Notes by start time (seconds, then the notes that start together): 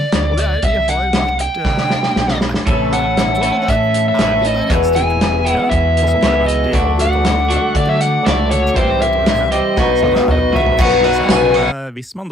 Already playing: D5
0.12 D2, snare, closed hi-hat
0.38 D5, closed hi-hat
0.62 C2 E5, kick, closed hi-hat
0.88 F#5, closed hi-hat
1.13 snare, closed hi-hat
1.39 G5, closed hi-hat
1.65 C3, kick, snare
1.78 snare
1.90 snare
2.03 snare
2.16 B1, snare
2.28 snare
2.41 snare
2.54 snare
2.66 A1 A2 E3 A3 C#4 E4 A4 C#5 A5 E6, kick, closed hi-hat
2.92 A3 C#4 A4 F#5, closed hi-hat
3.17 E3 A3 C#4 A4, snare, closed hi-hat
3.42 A2 E3 A3 C#4 E4 A4, closed hi-hat
3.68 A2 E5, kick, closed hi-hat
3.94 closed hi-hat
4.08 E5
4.18 A1 A2 E3 A3 C#4 E4 A4, snare, closed hi-hat
4.44 A3 C#4 A4 D#5, closed hi-hat
4.69 E1 E2 B2 E3 G#3 B3 E4 G#4 B4 G#5, kick, closed hi-hat
4.95 E3 G#3 B3 G#4 G#5, closed hi-hat
5.19 E3 G#3 B3 G#4, snare, closed hi-hat
5.45 E2 B2 E3 G#3 B3 E4 G#4, closed hi-hat
5.53 F#5
5.70 E2 E5, kick, closed hi-hat
5.97 closed hi-hat
6.08 E5
6.21 C#2 E2 B2 E3 G#3 B3 E4 G#4, snare, closed hi-hat
6.46 E3 G#3 B3 G#4 D#5, closed hi-hat
6.72 D2 D3 A3 D4 F#4 A4 F#5 D6, kick, closed hi-hat
6.97 A3 D4 F#4 F#5, closed hi-hat
7.24 D3 A3 D4 F#4, snare, closed hi-hat
7.50 D3 A3 D4 F#4, closed hi-hat
7.75 D3 D5, kick, closed hi-hat
7.89 E5
8.01 F#5, closed hi-hat
8.26 C#2 D3 A3 D4 F#4 D5, snare, closed hi-hat
8.50 A3 D4 F#4 C#5, closed hi-hat
8.76 C2 C3 E3 G3 C4 G4 C5 E5 C6, kick, closed hi-hat
9.02 G3 C4 G4 E5, closed hi-hat
9.26 E3 G3 C4 G4, snare, closed hi-hat
9.52 C3 E3 G3 C4 G4 D#5, closed hi-hat
9.76 B1 B2 F#3 B3 D#4 F#4 D#5 B5, kick, snare
10.03 D#5, mid tom
10.15 snare
10.28 B1 F#3 B3 D#4 F#4 D#5, mid tom
10.53 B2 F#3 B3 D#4 F#4 E5, floor tom
10.66 floor tom
10.77 B1 B2 F#3 B3 D#4 F#4 D#5 B5, kick, crash
10.81 F#5
11.04 B3 D#4 F#4 F#5, ride
11.29 B1 B2 F#3 B3 D#4 F#4 G#5, snare, ride, tambourine
11.53 D#4 F#4 F#5, ride
11.57 B3